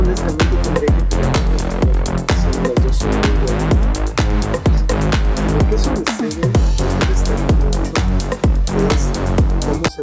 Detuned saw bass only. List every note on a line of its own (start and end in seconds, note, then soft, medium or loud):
0.00 0.13 F1 medium
0.17 0.27 F1 medium
0.41 0.60 F2 loud
0.64 0.74 F1 medium
0.88 0.98 F1 loud
1.11 1.31 F1 medium
1.35 1.55 F1 loud
1.59 1.68 F1 loud
1.70 1.80 F1 medium
1.82 2.02 F1 medium
2.06 2.16 F1 medium
2.29 2.49 F2 loud
2.53 2.63 F1 medium
2.77 2.87 G#1 loud
3.00 3.20 G#1 medium
3.24 3.44 G#1 loud
3.48 3.58 G#1 loud
3.59 3.69 G#1 medium
3.71 3.91 G#1 medium
3.95 4.05 G#1 medium
4.18 4.38 G#2 loud
4.42 4.52 G#1 medium
4.66 4.76 G#1 loud
4.89 5.09 G#1 medium
5.13 5.33 G#1 loud
5.37 5.46 G#1 loud
5.48 5.58 G#1 medium
5.60 5.80 G#1 medium
5.84 5.94 G#1 loud
6.55 6.65 F#1 loud
6.78 6.98 F#1 medium
7.02 7.22 F#1 loud
7.26 7.35 F#1 loud
7.37 7.47 F#1 medium
7.49 7.69 F#1 medium
7.73 7.83 F#1 medium
7.96 8.16 F#2 loud
8.20 8.30 F#1 medium
8.44 8.54 F#1 loud
8.67 8.87 F#1 medium
8.91 9.11 F#1 loud
9.14 9.24 F#1 loud
9.26 9.36 F#1 medium
9.38 9.58 F#1 medium
9.62 9.72 F#1 medium